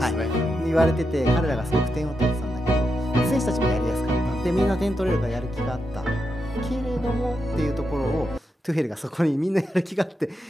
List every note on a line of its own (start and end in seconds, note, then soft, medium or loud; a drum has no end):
0.00 1.28 D#2 medium
0.00 0.33 D#3 medium
0.00 1.11 A#3 medium
0.00 3.77 D#4 medium
0.00 1.11 F#4 medium
0.00 1.23 F#4 medium
0.00 1.23 D#5 medium
0.00 0.77 B5 soft
0.31 0.41 D#2 medium
0.31 0.42 D#2 medium
0.31 0.79 D#3 medium
0.31 0.41 A#3 medium
0.31 0.39 F#4 medium
0.31 0.41 D#5 medium
0.78 0.86 D#2 medium
0.78 0.88 D#2 medium
0.78 1.30 D#3 medium
0.78 0.87 A#3 medium
0.78 0.88 F#4 medium
0.78 0.88 D#5 medium
1.25 5.11 B1 medium
1.25 1.35 B1 medium
1.25 1.33 B2 medium
1.25 1.72 B2 loud
1.25 1.34 B3 medium
1.25 5.05 B3 medium
1.25 5.05 D#4 medium
1.25 1.34 F#4 medium
1.25 5.04 F#4 medium
1.25 5.07 B4 medium
1.25 1.34 D#5 medium
1.25 5.04 D#5 medium
1.72 1.81 B1 medium
1.72 1.81 B2 medium
1.72 2.66 B2 medium
1.72 1.82 B3 medium
1.72 1.80 F#4 medium
1.72 1.82 D#5 medium
2.20 2.28 B1 medium
2.20 2.28 B2 medium
2.20 2.29 B3 medium
2.20 3.61 B3 medium
2.20 2.28 F#4 medium
2.20 2.28 D#5 medium
2.66 2.76 B1 medium
2.66 2.75 B2 medium
2.66 3.14 B2 medium
2.66 2.76 B3 medium
2.66 2.74 F#4 medium
2.66 2.75 D#5 medium
3.14 3.24 B1 medium
3.14 3.22 B2 medium
3.14 4.10 B2 loud
3.14 3.23 B3 medium
3.14 3.22 F#4 medium
3.14 3.24 D#5 medium
3.61 3.71 B1 medium
3.61 3.70 B2 medium
3.61 7.52 B3 medium
3.61 3.71 B3 medium
3.61 3.69 F#4 medium
3.61 3.71 D#5 medium
4.08 4.19 B1 medium
4.08 4.18 B2 medium
4.08 4.57 B2 medium
4.08 4.18 B3 medium
4.08 4.16 F#4 medium
4.08 4.17 D#5 medium
4.57 4.66 B1 medium
4.57 4.65 B2 medium
4.57 5.12 B2 medium
4.57 4.67 B3 medium
4.57 4.66 F#4 medium
4.57 4.68 D#5 soft
5.07 5.16 A1 medium
5.07 8.38 A1 medium
5.07 5.55 A2 medium
5.07 5.16 A2 medium
5.07 8.38 B3 medium
5.07 5.16 B3 medium
5.07 8.38 C#4 medium
5.07 8.38 E4 medium
5.07 5.15 A4 medium
5.07 8.38 B4 medium
5.07 8.38 C#5 medium
5.07 5.18 C#5 medium
5.07 swell medium
5.56 5.65 A1 medium
5.56 6.55 A2 soft
5.56 5.65 A2 soft
5.56 5.66 B3 soft
5.56 5.64 A4 soft
5.56 5.66 C#5 soft
6.04 6.14 A1 soft
6.04 6.15 A2 soft
6.04 7.52 A3 soft
6.04 6.14 B3 soft
6.04 6.12 A4 soft
6.04 6.15 C#5 soft
6.04 8.38 A6 soft
6.54 6.64 A1 soft
6.54 6.64 A2 soft
6.54 7.03 A2 soft
6.54 6.64 B3 soft
6.54 6.62 A4 soft
6.54 6.66 C#5 soft
7.04 7.14 A1 soft
7.04 7.13 A2 soft
7.04 8.02 A2 soft
7.04 7.13 B3 soft
7.04 7.12 A4 soft
7.08 7.16 C#5 soft
7.53 7.63 A1 soft
7.53 7.63 A2 soft
7.53 8.38 A3 soft
7.53 7.61 B3 soft
7.53 7.61 A4 soft
7.57 7.65 C#5 soft
8.03 8.12 A1 soft
8.03 8.38 A2 soft
8.03 8.11 A2 soft
8.03 8.11 B3 soft
8.03 8.12 A4 soft
8.03 8.14 C#5 soft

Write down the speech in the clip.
はい。うん、言われてて彼らがすごく点を取ってたんだけど選手たちもやりやすかった、うん、でみんな点取れるからやる気があったけれどもっていうところをトゥヘルがそこにみんなやる気があって